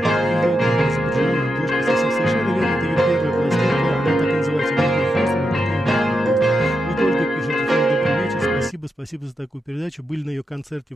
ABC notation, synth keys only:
X:1
M:4/4
L:1/16
Q:1/4=82
K:Abmix
V:1 name="Synth keys"
[B,FAc]2 z [B,FAB]4- [B,FAB] z2 [B,FAc]4- [B,FAc] z | [B,FAc]2 z [B,FA_c=c]4- [B,FA_c=c] z2 [B,FAB]4- [B,FAB] z | [B,FAc]2 z [B,FAc]4- [B,FAc] z2 [B,FAB]4- [B,FAB] z |]